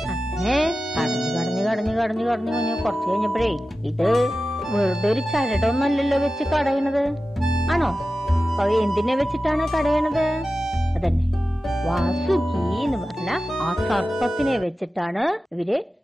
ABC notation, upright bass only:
X:1
M:12/8
L:1/8
Q:3/8=66
K:Em
V:1 name="Upright bass" clef=bass
B,,,2 F,, B,,3 F,,3 F,,2 B,,, | A,,,2 E,, A,,3 E,,3 E,,2 A,,, | E,,,2 B,,, E,,3 B,,,3 B,,,2 E,,, | E,,,2 B,,, E,,3 B,,,3 F,,2 B,,, |]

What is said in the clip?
അങ്ങനെ കടഞ്ഞു കടഞ്ഞു കടഞ്ഞു കടഞ്ഞു കടഞ്ഞു കുഞ്ഞു കുറച്ചു കഴിഞ്ഞപ്പോഴേ ഇത് വെറുതെ ഒരു ചരടൊന്നല്ലല്ലോ വെച്ച് കടയണത്. ആണോ? അപ്പൊ എന്തിനെ വെച്ചിട്ടാണ് കടയണത്? അതന്നെ. വാസുകി എന്ന് പറഞ്ഞ ആ സർപ്പത്തിനെ വെച്ചിട്ടാണ് ഇവർ